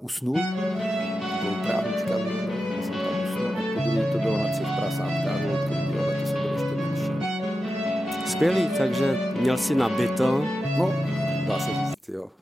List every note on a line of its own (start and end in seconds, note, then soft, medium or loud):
0.36 1.41 F#3 medium
0.36 0.56 F#5 loud
0.57 1.63 G#3 medium
0.57 0.77 C#5 medium
0.78 1.84 A3 medium
0.78 1.19 E5 medium
1.00 2.07 C#4 medium
1.21 2.29 F#4 loud
1.21 1.62 F#5 medium
1.43 2.06 F#3 medium
1.64 2.27 G#3 medium
1.64 1.84 E5 medium
1.85 2.49 A3 medium
1.85 2.06 D5 medium
2.07 3.13 F#3 loud
2.07 2.27 C#5 loud
2.28 3.34 G#3 medium
2.28 2.49 D5 medium
2.50 3.56 A3 medium
2.50 2.90 B4 medium
2.71 3.78 C#4 medium
2.93 3.78 F#4 loud
2.93 3.33 C#5 medium
3.14 3.78 F#3 medium
3.35 3.57 G#3 medium
3.35 3.56 B4 medium
3.57 3.78 A3 medium
3.57 3.77 A4 medium
3.78 4.84 C#3 medium
3.78 3.99 E5 medium
4.00 5.06 E3 medium
4.00 4.20 C#5 medium
4.21 5.27 G#3 medium
4.21 4.62 E5 medium
4.43 5.50 C#4 medium
4.64 5.71 C#5 loud
4.64 5.04 F#5 medium
4.86 5.49 C#3 medium
5.07 5.70 E3 medium
5.07 5.27 E5 medium
5.28 5.92 G#3 medium
5.28 5.49 D5 medium
5.50 6.56 C#3 medium
5.50 5.70 C#5 medium
5.71 6.77 E3 medium
5.71 5.91 E5 medium
5.93 6.99 G#3 medium
5.93 6.33 C#5 loud
6.14 7.21 C#4 medium
6.36 7.21 C#5 medium
6.57 7.21 C#3 medium
6.57 6.77 B4 medium
6.78 7.21 E3 medium
6.78 6.99 C#5 medium
7.00 7.21 G#3 medium
7.21 8.28 F#3 medium
7.21 7.42 F#5 loud
7.43 8.49 G#3 medium
7.43 7.63 C#5 medium
7.64 8.70 A3 medium
7.64 8.04 E5 medium
7.86 8.93 C#4 medium
8.07 9.14 F#4 loud
8.07 8.47 F#5 medium
8.29 8.92 F#3 medium
8.50 9.13 G#3 medium
8.50 8.70 E5 medium
8.71 9.34 A3 medium
8.71 8.91 D5 medium
8.93 9.99 F#3 loud
8.93 9.13 C#5 loud
9.14 10.20 G#3 medium
9.14 9.34 D5 medium
9.35 10.42 A3 medium
9.35 9.76 B4 medium
9.57 10.64 C#4 medium
9.78 10.64 F#4 loud
9.78 10.19 C#5 medium
10.00 10.64 F#3 medium
10.21 10.42 G#3 medium
10.21 10.41 B4 medium
10.43 10.64 A3 medium
10.43 10.63 A4 medium
10.64 11.70 C#3 medium
10.64 10.84 E5 medium
10.85 11.92 E3 medium
10.85 11.06 C#5 medium
11.07 11.94 G#3 medium
11.07 11.47 E5 medium
11.28 11.94 C#4 medium
11.50 11.94 C#5 loud
11.50 11.90 F#5 medium
11.71 11.94 C#3 medium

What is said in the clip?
usnul, to bylo u Trávnička v divadle, já jsem tam usnul a po druhý to bylo na třech prasátkách v Loutkovém divadle, to jsem byl ještě menší. Skvělý, takže měl jsi nabito. No, dá se říct, jo.